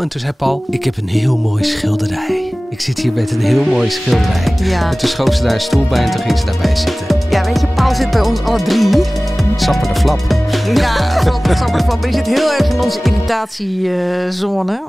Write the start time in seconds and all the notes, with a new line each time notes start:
0.46 F#4
0.69 F4
1.15 D#4
1.60 D4
1.83 D#4
2.29 F#4, riser
2.52 F4
2.98 D#4
3.44 D4
3.66 F#4
4.12 D#2 A#2 D#3 F#3 A#3 D#4 F#4 A#4 F#5, kick, closed hi-hat, impact
4.24 closed hi-hat
4.35 F2 F5, closed hi-hat
4.47 D#2, kick, closed hi-hat
4.58 closed hi-hat
4.70 closed hi-hat
4.81 D#5, closed hi-hat
4.92 closed hi-hat
5.04 snare, closed hi-hat
5.16 closed hi-hat
5.27 D#2 D5, kick, closed hi-hat
5.38 closed hi-hat
5.50 D#5, closed hi-hat
5.61 closed hi-hat
5.73 D2, kick, closed hi-hat
5.95 A#2 D#3 F#3 F#5, closed hi-hat
6.07 closed hi-hat
6.18 F5, closed hi-hat
6.30 D#2, kick, closed hi-hat
6.41 closed hi-hat
6.53 F2, closed hi-hat
6.64 D#2 D#5, kick, closed hi-hat, open hi-hat
6.76 closed hi-hat
6.87 snare, closed hi-hat
6.99 closed hi-hat
7.10 D#2 D5, kick, closed hi-hat
7.22 closed hi-hat
7.33 D#2 F#5, closed hi-hat
7.44 closed hi-hat
7.56 D#2, kick, closed hi-hat
7.79 G#1 B2 D#3 F#3 G#3 B4 F#5, kick, closed hi-hat
7.90 closed hi-hat
8.01 F5, closed hi-hat
8.13 G#1, kick, closed hi-hat
8.24 closed hi-hat
8.36 closed hi-hat
8.47 D#5, closed hi-hat
8.59 closed hi-hat
8.70 snare, closed hi-hat
8.82 closed hi-hat
8.93 G#1 D5, kick, closed hi-hat
9.05 closed hi-hat
9.16 D#5, closed hi-hat
9.28 closed hi-hat
9.39 G#1, kick, closed hi-hat
9.62 B2 D#3 F#3 F#5, closed hi-hat
9.73 closed hi-hat
9.84 F5, closed hi-hat
9.96 B1, kick, closed hi-hat
10.08 closed hi-hat
10.19 closed hi-hat
10.30 G#2 D#5, kick, open hi-hat
10.53 snare, closed hi-hat
10.65 closed hi-hat
10.76 G#1 D5, kick, snare, closed hi-hat
10.88 closed hi-hat
10.99 D#2 F#5, closed hi-hat
11.11 closed hi-hat
11.22 G#1, kick, closed hi-hat
11.45 D#2 A#2 D#3 F#3 A#3 F#4 A#4 F#5, kick, closed hi-hat
11.57 closed hi-hat
11.68 F2 F5, closed hi-hat
11.79 D#2, kick, closed hi-hat
11.91 closed hi-hat
12.03 closed hi-hat
12.14 D#5, closed hi-hat
12.25 closed hi-hat
12.36 snare, closed hi-hat
12.48 closed hi-hat
12.60 D#2 D5, kick, closed hi-hat
12.71 closed hi-hat
12.83 D#5, closed hi-hat
12.94 closed hi-hat
13.05 D2, kick, closed hi-hat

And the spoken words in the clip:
En toen zei Paul, ik heb een heel mooi schilderij. Ik zit hier met een heel mooi schilderij. Ja. En toen schoof ze daar een stoel bij en toen ging ze daarbij zitten. ja, weet je, Paul zit bij ons alle drie. Sapper de flap. Ja, vooral dat sapperflap. Maar die zit heel erg in onze irritatiezone.